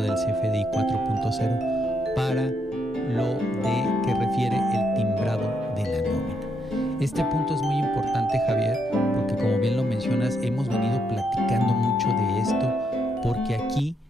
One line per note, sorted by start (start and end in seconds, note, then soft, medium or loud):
0.00 0.47 C4 medium
0.00 3.11 C4 soft
0.00 0.47 E4 medium
0.00 0.47 A4 medium
0.06 0.93 F3 medium
0.06 3.13 A4 soft
0.06 0.76 E5 medium
0.06 3.14 E6 medium
0.72 1.36 C4 medium
0.72 1.36 E4 medium
0.72 1.36 A4 medium
0.72 1.19 G5 loud
0.94 1.81 C3 medium
1.17 1.63 F5 medium
1.39 1.99 C4 medium
1.39 1.99 E4 medium
1.39 1.99 A4 medium
1.61 2.07 E5 medium
1.84 2.70 F3 medium
2.06 3.35 A4 medium
2.28 2.91 C4 medium
2.28 2.91 E4 medium
2.28 2.92 A4 medium
2.72 3.14 C3 medium
2.94 3.35 E3 medium
2.94 3.35 B3 medium
2.94 3.36 D4 medium
3.14 3.60 D4 medium
3.14 3.58 G4 soft
3.14 3.61 B4 medium
3.14 3.61 E5 medium
3.39 3.83 G3 medium
3.39 3.83 A3 medium
3.39 3.84 E4 medium
3.58 4.47 C3 medium
3.58 4.90 C4 medium
3.58 4.91 G4 soft
3.62 4.92 A4 soft
3.62 4.93 E5 medium
3.62 4.08 A5 loud
3.84 4.46 G3 medium
3.84 4.47 A3 medium
3.84 4.47 E4 medium
4.08 4.51 G5 loud
4.50 5.37 G2 medium
4.50 5.13 G3 medium
4.50 5.13 A3 medium
4.50 5.13 E4 medium
4.50 4.74 G5 medium
4.75 5.15 E5 medium
4.93 5.33 C4 soft
4.93 5.38 G4 soft
4.93 5.36 A4 soft
4.93 5.39 E5 soft
5.16 6.01 D#3 medium
5.16 6.02 A3 medium
5.16 5.85 D#5 medium
5.35 6.25 B2 medium
5.35 7.10 C4 medium
5.35 7.12 A4 soft
5.39 7.13 B3 soft
5.39 7.14 D#5 medium
5.85 6.07 B4 medium
6.04 6.68 D#3 medium
6.04 6.68 A3 medium
6.04 6.68 C4 medium
6.04 6.90 C5 medium
6.27 7.14 F#2 medium
6.71 7.01 D#3 medium
6.71 7.01 A3 medium
6.71 7.01 C4 medium
7.12 8.02 E3 medium
7.12 7.78 B3 medium
7.12 8.88 D4 medium
7.12 7.79 D4 medium
7.12 8.89 G4 soft
7.12 7.79 G4 medium
7.12 8.90 B4 soft
7.17 8.91 E5 medium
7.17 7.62 A5 medium
7.63 8.06 G5 loud
7.82 8.45 B3 medium
7.82 8.45 D4 medium
7.82 8.45 G4 medium
8.03 8.90 B2 medium
8.03 8.29 G5 loud
8.29 8.69 E5 loud
8.48 8.91 B3 medium
8.48 8.91 D4 medium
8.48 8.91 G4 medium
8.74 9.41 D5 medium
8.90 9.79 A2 medium
8.90 9.34 G3 medium
8.90 9.34 C4 medium
8.90 10.65 D4 soft
8.90 9.34 D4 medium
8.90 10.66 A4 medium
8.90 10.67 B5 soft
8.94 10.67 C5 soft
8.94 10.68 G5 medium
9.37 10.00 G3 medium
9.37 10.00 C4 medium
9.37 10.01 D4 medium
9.37 9.62 B4 medium
9.64 10.46 C5 medium
9.81 10.68 E3 medium
10.04 10.67 G3 medium
10.04 10.67 C4 medium
10.04 10.67 D4 medium
10.68 11.57 A2 medium
10.68 11.14 G3 medium
10.68 11.15 C#4 medium
10.68 12.43 F4 medium
10.68 11.15 F4 medium
10.68 12.44 A4 soft
10.68 12.45 C#5 soft
10.72 11.12 F5 medium
10.72 12.46 G5 medium
11.18 11.62 G5 loud
11.36 12.00 G3 medium
11.36 12.00 C#4 medium
11.36 12.00 F4 medium
11.59 12.46 A2 medium
11.59 11.82 A5 loud
11.83 12.51 A5 loud
12.03 12.46 G3 medium
12.03 12.46 C#4 medium
12.03 12.46 F4 medium
12.45 13.79 A3 medium
12.45 13.34 A3 medium
12.45 12.76 C4 medium
12.45 13.79 E4 soft
12.45 12.76 F#4 medium
12.45 13.79 B4 soft
12.45 12.77 B4 medium
12.50 13.79 D5 soft
12.50 13.11 E5 medium
12.50 13.79 F#5 medium
12.92 13.36 C4 medium
12.92 13.36 F#4 medium
12.92 13.37 B4 medium
13.17 13.79 F#5 medium
13.36 13.79 A3 medium
13.58 13.79 C4 medium
13.58 13.79 F#4 medium
13.58 13.79 B4 medium